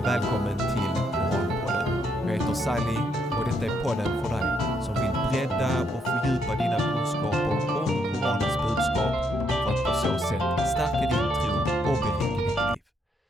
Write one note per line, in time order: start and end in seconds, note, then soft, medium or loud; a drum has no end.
0.04 0.24 G2 medium
0.04 0.15 A#3 medium
0.04 0.16 F4 medium
0.04 0.17 F5 medium
0.04 muted steel-string acoustic guitar stroke medium
0.22 0.56 C2 medium
0.22 0.34 A#3 medium
0.22 0.34 C4 medium
0.22 0.36 E4 medium
0.22 0.34 G4 medium
0.22 muted steel-string acoustic guitar stroke medium
0.22 high conga medium
0.22 low conga soft
0.22 low agogo medium
0.22 shekere medium
0.31 low conga medium
0.59 0.76 C2 medium
0.59 0.70 E3 medium
0.59 0.70 A#3 medium
0.59 0.71 C4 medium
0.59 0.71 G4 medium
0.59 0.72 E5 medium
0.59 low conga medium
0.59 shekere medium
0.77 1.11 C3 medium
0.77 0.90 E4 medium
0.77 high conga medium
0.77 low conga soft
0.77 low agogo medium
0.95 1.08 C5 medium
0.95 low conga medium
0.95 shekere medium
1.13 1.31 E2 medium
1.13 1.24 E3 medium
1.13 1.25 A#3 medium
1.13 1.25 C4 medium
1.13 1.26 G4 medium
1.13 1.26 E5 medium
1.13 low agogo medium
1.23 low conga medium
1.31 1.48 F2 medium
1.31 1.43 F3 medium
1.31 1.43 A3 medium
1.31 1.43 C4 medium
1.31 1.45 F4 medium
1.31 1.44 G4 medium
1.31 high conga medium
1.31 shekere medium
1.50 1.63 A4 medium
1.50 low conga medium
1.60 low conga soft
1.67 1.79 A3 medium
1.67 1.80 G4 medium
1.67 1.81 F5 medium
1.67 muted steel-string acoustic guitar stroke medium
1.67 low agogo medium
1.67 shekere medium
1.78 low conga soft
1.86 2.21 C2 medium
1.86 1.99 F4 medium
1.86 high conga medium
1.86 low conga medium
2.04 2.17 A4 medium
2.04 low agogo medium
2.04 shekere medium
2.15 low conga medium
2.23 2.34 F3 medium
2.23 2.43 F3 medium
2.23 2.34 A3 medium
2.23 2.34 C4 medium
2.23 2.35 G4 medium
2.39 2.76 D2 loud
2.39 2.51 F3 medium
2.39 2.52 A3 medium
2.39 2.53 D4 medium
2.39 2.52 F4 medium
2.39 muted steel-string acoustic guitar stroke medium
2.39 high conga medium
2.39 low conga soft
2.39 low agogo medium
2.39 shekere medium
2.51 low conga medium
2.59 2.72 A4 medium
2.75 2.95 D2 medium
2.75 2.87 F3 medium
2.75 2.88 A3 medium
2.75 2.88 D4 medium
2.75 2.89 F4 medium
2.75 2.91 D5 medium
2.75 low conga medium
2.75 shekere medium
2.96 3.30 D3 medium
2.96 3.09 D4 medium
2.96 high conga medium
2.96 low conga soft
2.96 low agogo medium
3.14 3.27 A4 medium
3.14 low conga medium
3.14 shekere medium
3.23 shekere soft
3.30 3.49 G#1 medium
3.30 3.43 A3 medium
3.30 3.43 D4 medium
3.30 3.44 F4 medium
3.30 3.45 D5 medium
3.30 muted steel-string acoustic guitar stroke medium
3.30 low agogo medium
3.42 low conga medium
3.49 3.67 G1 medium
3.49 3.61 F3 medium
3.49 3.61 A#3 medium
3.49 3.62 D4 medium
3.49 3.62 F4 medium
3.49 high conga medium
3.49 shekere medium
3.60 shekere soft
3.68 3.81 A#4 medium
3.68 low conga medium
3.68 shekere soft
3.79 low conga soft
3.86 3.97 F3 medium
3.86 3.97 A#3 medium
3.86 3.98 D4 medium
3.86 3.98 F4 medium
3.86 low agogo medium
3.86 shekere medium
4.05 4.39 D2 medium
4.05 4.18 F4 medium
4.05 high conga medium
4.05 low conga medium
4.24 low agogo medium
4.24 shekere medium
4.33 low conga medium
4.40 4.59 B1 medium
4.40 4.52 F3 medium
4.40 4.53 A#3 medium
4.40 4.53 D4 medium
4.40 4.53 F4 medium
4.40 4.54 F5 medium
4.59 4.94 C2 loud
4.59 4.70 E3 medium
4.59 4.71 A#3 medium
4.59 4.71 C4 medium
4.59 4.72 E4 medium
4.59 4.72 G4 medium
4.59 high conga medium
4.59 low conga soft
4.59 low agogo medium
4.59 shekere medium
4.69 low conga medium
4.95 5.12 C2 medium
4.95 5.07 E3 medium
4.95 5.08 A#3 medium
4.95 5.08 C4 medium
4.95 5.08 G4 medium
4.95 5.09 E5 medium
4.95 low conga medium
4.95 shekere medium
5.06 low conga soft
5.06 shekere soft
5.13 5.48 C3 medium
5.13 5.27 E4 medium
5.13 high conga medium
5.13 low agogo medium
5.24 shekere soft
5.33 5.46 C5 medium
5.33 low conga medium
5.33 shekere medium
5.50 5.67 G2 medium
5.50 5.62 E3 medium
5.50 5.63 A#3 medium
5.50 5.63 C4 medium
5.50 5.64 E5 medium
5.50 low agogo medium
5.54 5.63 G4 medium
5.61 low conga medium
5.69 5.86 F2 medium
5.69 5.80 F3 medium
5.69 5.81 A3 medium
5.69 5.81 C4 medium
5.69 5.82 F4 medium
5.69 5.81 G4 medium
5.69 high conga medium
5.69 shekere medium
5.79 low conga soft
5.88 low conga medium
5.88 shekere soft
6.04 6.16 F3 medium
6.04 6.16 A3 medium
6.04 6.17 C4 medium
6.04 6.17 G4 medium
6.04 6.19 F5 medium
6.04 low conga soft
6.04 low agogo medium
6.04 shekere medium
6.23 6.57 C2 medium
6.23 6.36 F4 medium
6.23 high conga medium
6.23 low conga medium
6.33 low conga soft
6.33 shekere soft
6.42 6.54 A4 medium
6.42 low conga soft
6.42 low agogo medium
6.42 shekere medium
6.52 low conga medium
6.58 6.70 F3 medium
6.58 6.77 F3 medium
6.58 6.70 A3 medium
6.58 6.71 C4 medium
6.58 6.71 G4 medium
6.58 6.79 F5 medium
6.58 low conga soft
6.70 low conga soft
6.77 7.29 D3 medium
6.77 6.89 F3 medium
6.77 6.89 A3 medium
6.77 6.89 D4 medium
6.77 6.91 F4 medium
6.77 6.90 F4 medium
6.77 7.35 D5 medium
6.77 high conga medium
6.77 low conga soft
6.77 low agogo medium
6.77 shekere medium
6.88 low conga medium
6.97 7.09 A4 medium
7.05 shekere medium
7.14 7.25 F3 medium
7.14 7.25 A3 medium
7.14 7.26 D4 medium
7.14 7.26 F4 medium
7.14 7.27 D5 medium
7.24 low conga medium
7.32 7.83 D3 medium
7.32 7.45 F4 medium
7.32 7.88 C5 medium
7.32 high conga medium
7.32 low agogo medium
7.32 shekere medium
7.51 7.63 A4 medium
7.51 low conga medium
7.60 shekere medium
7.67 7.79 F3 medium
7.67 7.79 A3 medium
7.67 7.80 D4 medium
7.67 7.80 F4 medium
7.67 7.81 D5 medium
7.67 low agogo medium
7.67 shekere soft
7.86 8.38 G2 medium
7.86 7.97 A#3 medium
7.86 7.98 D4 medium
7.86 7.98 F4 medium
7.86 8.25 A#4 medium
7.86 high conga medium
7.86 low conga loud
7.86 shekere medium
7.95 shekere soft
8.04 8.17 A#4 medium
8.04 low conga soft
8.14 low conga medium
8.14 shekere medium
8.22 8.33 A#3 medium
8.22 8.34 D4 medium
8.22 8.35 F4 medium
8.22 8.30 D5 medium
8.22 8.35 F5 medium
8.22 low agogo medium
8.40 8.92 D2 loud
8.40 8.54 G4 medium
8.40 8.76 D5 medium
8.40 high conga loud
8.40 low conga medium
8.40 shekere medium
8.59 low conga soft
8.59 low agogo medium
8.68 low conga soft
8.68 shekere medium
8.75 8.87 A#3 medium
8.75 8.88 D4 medium
8.75 8.90 F5 medium
8.75 low conga medium
8.79 8.97 F5 medium
8.94 9.46 C2 medium
8.94 9.06 E3 medium
8.94 9.06 A#3 medium
8.94 9.06 C4 medium
8.94 9.07 G4 medium
8.94 9.08 A#4 medium
8.94 9.47 E5 loud
8.94 high conga medium
8.94 low conga soft
8.94 low agogo medium
8.94 shekere medium
9.05 low conga medium
9.13 9.26 C5 medium
9.23 shekere medium
9.30 9.42 E3 medium
9.30 9.43 A#3 medium
9.30 9.43 C4 medium
9.30 9.43 G4 medium
9.40 low conga medium
9.49 10.00 C2 medium
9.49 9.62 G4 medium
9.49 9.67 D5 medium
9.49 high conga medium
9.49 low agogo medium
9.49 shekere medium
9.68 9.81 C5 medium
9.68 9.88 C5 medium
9.68 low conga loud
9.76 shekere medium
9.84 9.96 E3 medium
9.84 9.97 A#3 medium
9.84 9.97 C4 medium
9.84 9.98 G4 medium
9.84 10.05 D5 medium
9.84 9.98 E5 medium
9.84 low agogo medium
9.84 shekere soft
10.03 10.55 F2 medium
10.03 10.15 A3 medium
10.03 10.16 C4 medium
10.03 10.16 G4 medium
10.03 10.23 E5 loud
10.03 muted steel-string acoustic guitar stroke medium
10.03 high conga loud
10.03 low conga loud
10.03 shekere medium
10.13 shekere soft
10.22 10.35 A4 medium
10.22 10.29 D5 medium
10.22 low conga soft
10.31 low conga medium
10.40 10.51 F3 medium
10.40 10.52 A3 medium
10.40 10.52 C4 medium
10.40 10.53 G4 medium
10.40 10.58 C5 medium
10.40 10.53 F5 medium
10.40 low agogo medium
10.57 11.09 C2 loud
10.57 10.71 G4 medium
10.57 10.92 F5 medium
10.57 high conga loud
10.57 low conga medium
10.57 shekere medium
10.76 10.89 A4 medium
10.76 low conga soft
10.76 low agogo medium
10.85 low conga soft
10.85 shekere medium
10.93 11.06 F3 medium
10.93 11.06 A3 medium
10.93 11.07 C4 medium
10.93 11.13 F5 medium
10.93 low conga loud
10.98 11.07 G4 medium
11.11 11.63 D2 loud
11.11 11.24 F3 medium
11.11 11.24 A3 medium
11.11 11.24 D4 medium
11.11 11.25 F4 medium
11.11 11.24 F4 medium
11.11 11.64 D5 medium
11.11 high conga medium
11.11 low conga soft
11.11 low agogo medium
11.11 shekere medium
11.20 low conga medium
11.30 11.43 A4 medium
11.40 shekere medium
11.49 11.60 F3 medium
11.49 11.61 A3 medium
11.49 11.61 D4 medium
11.49 11.62 F4 medium
11.49 11.62 D5 medium
11.57 low conga medium
11.66 12.18 D2 medium
11.66 11.80 F4 medium
11.66 12.22 C5 medium
11.66 high conga medium
11.66 low agogo medium
11.66 shekere loud
11.84 11.98 A4 medium
11.84 low conga loud
11.95 shekere medium
12.02 12.14 F3 medium
12.02 12.15 A3 medium
12.02 12.15 D4 medium
12.02 12.15 D5 medium
12.02 low agogo medium
12.02 shekere soft
12.06 12.16 F4 medium
12.20 12.72 G1 medium
12.20 12.32 F3 medium
12.20 12.33 A#3 medium
12.20 12.33 D4 medium
12.20 12.33 F4 medium
12.20 12.55 A#4 medium
12.20 high conga loud
12.20 low conga loud
12.20 shekere medium
12.30 shekere soft
12.38 12.52 A#4 medium
12.38 low conga soft
12.48 low conga medium
12.48 shekere medium
12.57 12.68 F3 medium
12.57 12.69 A#3 medium
12.57 12.69 D4 medium
12.57 12.70 F4 medium
12.57 12.74 D5 loud
12.57 12.70 F5 medium
12.57 low agogo medium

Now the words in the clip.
välkommen till Koranpodden. Jag heter Sally och detta är podden för dig som vill bredda och fördjupa dina kunskaper om Koranens budskap för att på så sätt stärka din tro och berika ditt liv.